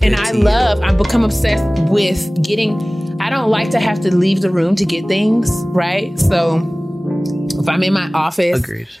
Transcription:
Already playing: tine electric piano D3 F3 G#3 A#3 C4 D#4 F4
0.00 tine electric piano G4 A#4, kick, closed hi-hat
0.17 tine electric piano F4 G#4, closed hi-hat
0.42 sub bass D2, tine electric piano A#4, kick
0.47 tine electric piano G4
0.60 sub bass D2, tine electric piano G#4 C5, closed hi-hat
0.89 tine electric piano A#4 D5, kick, closed hi-hat
1.03 sub bass C2, tine electric piano C#3 G3 A#3, cross-stick, closed hi-hat
1.07 tine electric piano C4 E4
1.47 tine electric piano C#3 G3 A#3, closed hi-hat
1.51 tine electric piano C4 E4
1.76 closed hi-hat
1.90 tine electric piano D#3 F3 G#3
1.95 tine electric piano C4 F4
2.63 tine electric piano D#3 F3 G#3
2.67 tine electric piano C4 F4
3.52 tine electric piano D#3 F3 G#3
3.56 tine electric piano C4 F4
4.86 tine electric piano D4 F4
5.03 tine electric piano F4 G#4
5.31 tine electric piano D4 F4
5.44 tine electric piano D3 F3 G3
5.48 tine electric piano A#3 F4
6.17 tine electric piano D3 F3 G3
6.22 tine electric piano A#3 E4
6.30 tine electric piano F4
7.05 tine electric piano D3 F3 G3
7.09 tine electric piano A#3 D4

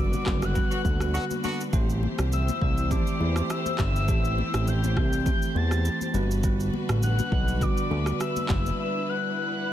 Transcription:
Already playing: analog synth bass F#1, marimba D3 G3 B3 F#4, string section G3 D4 F#4 B4
0.00 soft synth lead D6
0.13 high conga, shaker
0.26 analog synth bass F#1, marimba D3 G3 B3 F#4, kick, cross-stick, clap
0.42 soft synth lead F#6, cross-stick, shaker
0.55 marimba D3 G3 B3 F#4, kick, low conga, shaker
0.71 horn section D3 B3 F#4, shaker
0.85 analog synth bass D2, kick, high conga, shaker
1.00 marimba D3 G3 B3 F#4, cross-stick, shaker
1.14 horn section D3 B3 F#4, shaker
1.31 high conga, shaker
1.44 horn section D3 B3 F#4, high conga, shaker
1.61 shaker
1.73 analog synth bass A1, marimba E3 A3 C4 G4, string section A3 E4 G4 C5, kick, shaker
1.90 shaker
2.03 high conga
2.19 analog synth bass C2, cross-stick, shaker
2.32 soft synth lead E6, low conga, shaker
2.48 high conga, shaker
2.61 analog synth bass C2, marimba E3 A3 C4 G4, soft synth lead E6, kick
2.78 shaker
2.91 marimba E3 A3 C4 G4, soft synth lead D6, kick, low conga, shaker
3.07 shaker
3.20 analog synth bass E2, high conga
3.36 marimba E3 A3 C4 G4, cross-stick, shaker
3.50 soft synth lead E6, cross-stick, shaker
3.66 high conga, shaker
3.78 analog synth bass G1, soft synth lead E6, kick, cross-stick, clap, high conga, shaker
3.96 shaker
4.08 analog synth bass A1, marimba E3 A3 C4 G4, kick, shaker
4.25 shaker
4.38 high conga
4.54 analog synth bass A1, marimba E3 A3 C4 G4, cross-stick, shaker
4.68 soft synth lead G6, low conga, shaker
4.84 high conga, shaker
4.96 analog synth bass C2, marimba E3 A3 C4 G4, kick, cross-stick
5.13 shaker
5.25 marimba E3 A3 C4 G4, soft synth lead G6, kick, low conga, shaker
5.42 shaker
5.55 analog synth bass E2, soft synth lead A6, high conga
5.71 marimba E3 A3 C4 G4, cross-stick, shaker
5.85 shaker
6.01 high conga, shaker
6.14 analog synth bass G1, marimba D3 G3 B3 F#4, string section G3 D4 F#4 B4, high conga, shaker
6.31 shaker
6.43 marimba D3 G3 B3 F#4, kick, shaker
6.60 shaker
6.74 high conga
6.89 analog synth bass A1, cross-stick, shaker
7.03 soft synth lead F#6, low conga, shaker
7.19 high conga, shaker
7.32 analog synth bass B1, marimba D3 G3 B3 F#4, kick
7.48 shaker
7.61 marimba D3 G3 B3 F#4, soft synth lead D6, kick, low conga, shaker
7.77 shaker
7.91 analog synth bass D2, high conga
8.06 marimba D3 G3 B3 F#4, cross-stick, shaker
8.20 soft synth lead E6, cross-stick, shaker
8.36 high conga, shaker
8.49 analog synth bass F#1, string section E4, kick, cross-stick, clap, high conga, shaker
8.66 shaker
8.80 soft synth lead E6
9.09 soft synth lead F#6

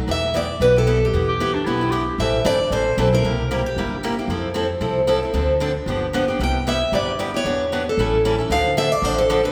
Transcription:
0.07 upright bass E2, steel-string acoustic guitar E3 B3 E4 G4
0.11 steel-string acoustic guitar E5
0.34 steel-string acoustic guitar E3 B3 E4 G4 D5
0.60 upright bass B1, steel-string acoustic guitar E3 B3 E4 G4 B4
0.76 steel-string acoustic guitar B3 E4 G4 A4
0.87 steel-string acoustic guitar E3 B3 E4 G4
1.05 steel-string acoustic guitar G4
1.13 upright bass E2, steel-string acoustic guitar E3 B3 E4 G4
1.28 clarinet G4
1.40 steel-string acoustic guitar E3 B3 E4 G4
1.54 clarinet D4
1.65 upright bass B1, steel-string acoustic guitar E3 B3 E4 G4, clarinet E4
1.81 steel-string acoustic guitar B3 E4 G4
1.91 steel-string acoustic guitar E3 B3 E4 G4, clarinet G4
2.18 upright bass A1, steel-string acoustic guitar E3 G3 C4 E4 A4 E5
2.45 upright bass G1, steel-string acoustic guitar E3 G3 C4 E4 A4 D5
2.70 upright bass A1, steel-string acoustic guitar E3 G3 C4 E4 A4 C5
2.97 upright bass B1, steel-string acoustic guitar E3 G3 C4 E4 A4
3.13 steel-string acoustic guitar C4 E4 A4 A#4
3.23 upright bass C2, steel-string acoustic guitar C3 G3 A#3 E4 G4
3.51 steel-string acoustic guitar C3 G3 A#3 E4 G4
3.66 steel-string acoustic guitar G4
3.76 upright bass G1, steel-string acoustic guitar C3 G3 A#3 E4 G4
4.03 steel-string acoustic guitar C3 G3 A#3 E4 G4
4.19 steel-string acoustic guitar A#3 E4 G4
4.28 upright bass F2, steel-string acoustic guitar F3 C4 E4 A4
4.54 steel-string acoustic guitar F3 C4 E4 A4
4.80 upright bass C2, steel-string acoustic guitar F3 C4 E4 A4
5.07 steel-string acoustic guitar F3 C4 E4 A4
5.23 steel-string acoustic guitar C4 E4 A4
5.34 upright bass D2, steel-string acoustic guitar D3 F3 C4 D4 A4
5.60 steel-string acoustic guitar D3 F3 C4 D4 A4
5.86 upright bass G1, steel-string acoustic guitar D3 F3 B3 D4 G4
6.13 steel-string acoustic guitar D3 F3 B3 D4 G4
6.28 steel-string acoustic guitar B3 D4 G4
6.39 upright bass C2, steel-string acoustic guitar C3 G3 B3 E4 G4
6.43 steel-string acoustic guitar G5
6.67 steel-string acoustic guitar C3 G3 B3 E4 G4 E5
6.92 upright bass G1, steel-string acoustic guitar C3 G3 B3 E4 G4 D5
7.19 steel-string acoustic guitar C3 G3 B3 E4 G4
7.34 steel-string acoustic guitar B3 E4 G4 C#5
7.45 upright bass E2, steel-string acoustic guitar E3 B3 D4 G4
7.72 steel-string acoustic guitar E3 B3 D4 G4
7.89 steel-string acoustic guitar A4
7.97 upright bass A1, steel-string acoustic guitar E3 G3 C#4 E4 A4
8.25 steel-string acoustic guitar E3 G3 C#4 E4 A4
8.38 steel-string acoustic guitar C#4 E4 A4
8.50 upright bass D2, steel-string acoustic guitar D3 F3 C4 D4 A4 F5
8.77 steel-string acoustic guitar D3 F3 C4 D4 A4 E5
8.92 steel-string acoustic guitar D5
9.02 upright bass A1, steel-string acoustic guitar D3 F3 C4 D4 A4 C5
9.18 steel-string acoustic guitar A4
9.30 steel-string acoustic guitar D3 F3 C4 D4 A4
9.43 steel-string acoustic guitar C4 D4 A4 B4

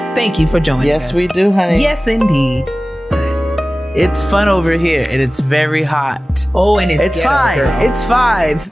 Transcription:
Already playing: grand piano F3 A#3 C4 D#4 G4
0.39 808-style bass D#1
1.30 clean electric guitar D#5
1.75 808-style bass D#1
2.21 clean electric guitar C5
2.66 808-style bass F1, clean electric guitar A#4
3.10 808-style bass C#2, grand piano E3 B3 C#4 D#4 G#4, clean electric guitar C#5
3.58 clean electric guitar D#5
3.99 808-style bass C2, grand piano D#3 A#3 C4
4.04 grand piano D3 G4
5.39 808-style bass C3
6.30 808-style bass C2
6.75 grand piano D5 F5
6.98 grand piano C5 D#5
7.43 grand piano C5
7.63 808-style bass D#1, grand piano F3 A#3 C4
7.67 grand piano D#4 G4

